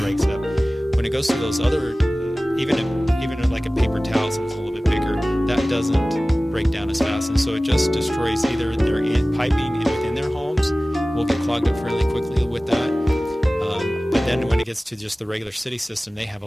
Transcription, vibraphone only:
0.00 0.18 D4 medium
0.22 0.41 D#4 medium
0.43 1.25 G4 medium
1.30 1.63 D4 medium
1.65 1.98 D#4 medium
2.00 2.33 F4 medium
2.37 3.04 E4 medium
3.08 4.11 C4 medium
4.15 4.82 F4 medium
4.86 5.14 E4 medium
5.16 5.21 C#4 medium
5.23 5.90 C#4 medium
5.93 6.13 E4 medium
6.14 7.00 E4 medium
7.01 7.68 C#4 medium
7.72 8.05 F#4 medium
8.08 8.75 E4 medium
8.79 9.46 D4 medium
9.51 9.84 E4 medium
9.87 10.54 F#4 medium
10.58 10.91 D#4 medium
10.94 11.61 D4 medium
11.66 11.85 D#4 medium
11.87 12.68 G4 medium
12.73 13.05 D#4 medium
13.08 13.41 G4 medium
13.44 13.71 A4 medium
13.74 13.79 F4 medium
13.79 14.46 G4 medium
14.50 14.63 F4 medium

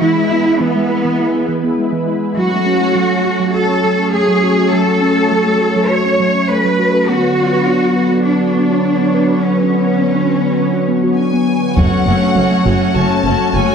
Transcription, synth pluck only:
0.01 0.10 E3 medium
0.17 0.25 E4 medium
0.32 0.40 B3 medium
0.46 0.55 E4 medium
0.60 0.69 E3 medium
0.76 0.84 G#3 medium
0.90 0.99 E4 medium
1.05 1.13 E3 medium
1.20 1.28 E4 soft
1.34 1.43 B3 medium
1.48 1.57 E3 medium
1.64 1.72 B3 medium
1.78 1.87 G#3 medium
1.92 2.01 E3 medium
2.08 2.16 E4 soft
2.23 2.31 E4 medium
2.37 2.46 F#3 medium
2.52 2.61 F#4 medium
2.66 2.75 C#4 soft
2.95 3.04 F#3 medium
3.10 3.19 A3 medium
3.25 3.34 F#4 soft
3.40 3.49 F#3 medium
3.54 3.63 F#4 medium
3.70 3.78 C#4 medium
3.84 3.93 F#3 medium
3.99 4.08 C#4 medium
4.13 4.22 A3 medium
4.28 4.37 F#3 medium
4.43 4.52 F#4 soft
4.58 4.67 F#4 soft
4.73 4.81 F#3 medium
4.88 4.96 F#4 medium
5.02 5.11 C#4 soft
5.17 5.25 F#4 medium
5.32 5.40 F#3 medium
5.46 5.55 A3 medium
5.61 5.70 F#4 soft
5.76 5.84 F#3 medium
5.91 5.99 F#4 soft
6.06 6.14 C#4 medium
6.20 6.28 F#3 medium
6.35 6.43 C#4 soft
6.49 6.58 A3 medium
6.65 6.73 F#3 medium
6.79 6.88 F#4 soft
6.94 7.02 F#4 medium
7.09 7.17 B3 medium
7.23 7.31 B4 medium
7.37 7.46 F#4 soft
7.53 7.61 B4 medium
7.67 7.76 B3 medium
7.82 7.90 D4 medium
7.96 8.05 B4 soft
8.11 8.20 B3 medium
8.26 8.35 B4 soft
8.40 8.49 F#4 medium
8.55 8.64 B3 medium
8.70 8.79 F#4 soft
8.85 8.93 D4 medium
8.99 9.08 B3 medium
9.14 9.23 B4 soft
9.29 9.38 B4 soft
9.43 9.52 B3 medium
9.58 9.66 B4 medium
9.72 9.81 F#4 soft
9.87 9.96 B4 soft
10.01 10.10 B3 medium
10.15 10.25 D4 soft
10.30 10.39 B4 soft
10.45 10.54 B3 medium
10.59 10.68 B4 soft
10.73 10.83 F#4 soft
10.88 10.97 B3 medium
11.04 11.13 F#4 soft
11.18 11.27 D4 soft
11.33 11.42 B3 medium
11.48 11.57 B4 soft
11.63 11.72 B4 soft
11.78 11.87 F#3 medium
11.92 12.01 F#4 medium
12.07 12.16 C#4 soft
12.36 12.45 F#3 medium
12.51 12.60 A3 medium
12.66 12.75 F#4 medium
12.81 12.90 F#3 medium
12.96 13.04 F#4 medium
13.10 13.19 C#4 medium
13.25 13.34 F#3 medium
13.40 13.49 C#4 medium
13.54 13.63 A3 medium
13.69 13.74 F#3 medium

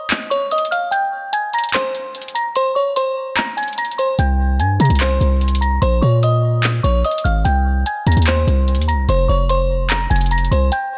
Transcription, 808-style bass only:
4.19 4.61 C2 loud
4.59 4.79 G2 loud
4.80 4.89 C3 loud
4.90 5.20 C2 loud
5.21 5.80 C2 loud
5.82 6.02 A#1 loud
6.02 6.81 A#2 loud
6.84 7.04 A#1 loud
7.25 7.44 G#1 loud
7.45 7.84 C2 loud
8.07 8.16 D#2 loud
8.17 8.46 D#2 loud
8.47 8.80 C2 loud
8.78 8.95 D#2 medium
8.93 9.08 C2 loud
9.09 9.28 F1 loud
9.29 10.07 F1 loud
10.11 10.50 F1 loud
10.51 10.71 C2 loud

